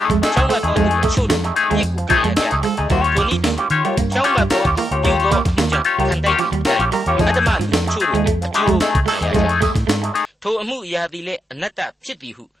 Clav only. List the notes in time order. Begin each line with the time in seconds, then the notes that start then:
0.36 A3 D#4 G#4
0.49 F3
0.63 A3 D#4 G#4
0.76 F3
1.03 A3 D#4 G#4
1.44 A3 D#4 G#4
1.71 F3
1.84 D#4 G#4
1.98 F3
2.10 A3 D#4 G#4
2.51 A3 D#4 G#4
2.63 F3
2.77 A3 D#4 G#4
2.90 D#3 A#3
3.05 F4 G4
3.17 C#4 F4 G4
3.58 C#4 F4 G4
3.85 D#3 A#3
3.97 F4 G4
4.11 D#3 A#3
4.23 C#4 F4 G4
4.65 C#4 F4 G4
4.77 D#3 A#3
4.91 C#4 F4 G4
5.04 D#3 A#3
5.19 F4 G4
5.31 C#4 F4 G4
5.72 C#4 F4 G4
5.99 D#3 A#3
6.11 F4 G4
6.26 D#3 A#3
6.39 C#4 F4 G4
6.80 C#4 F4 G4
6.93 D#3 A#3
7.06 C#4 F4 G4
7.19 F3
7.34 D#4 G#4
7.46 A3 D#4 G#4
7.87 A3 D#4 G#4
8.15 F3
8.27 D#4 G#4
8.42 F3
8.54 A3 D#4 G#4
9.07 A3 D#4 G#4
9.35 F3
9.49 D#4 G#4
9.61 A3 D#4 G#4
10.02 A3 D#4 G#4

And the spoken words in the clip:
ဖြောင်းမတ်သောသူအချို့တို့သည်အပြစ်ကိုခံရကြ၏ထိုနည်းတူဖြောင်းမတ်သောသူပြုသောအမှုကြောင့်ခံတိုက်သည့်အတိုင်းအတ္တမလူအချို့တို့သည်အကျိုးကိုခံရကြ၏ထိုအမှုအရာသည်လည်းအနတ္တဖြစ်သည်ဟု